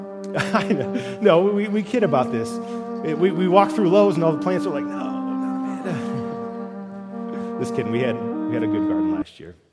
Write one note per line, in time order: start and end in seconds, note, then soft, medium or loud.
0.00 1.54 G3 medium
0.00 2.25 G3 soft
2.00 3.30 A#3 medium
2.42 9.22 G3 soft
3.29 4.14 D#4 medium
4.12 5.01 D4 medium
5.00 5.77 C4 medium
5.77 5.85 C4 medium
5.84 6.83 A#3 medium
7.09 8.35 A#3 medium
8.33 9.17 D#4 medium
9.15 9.22 D4 loud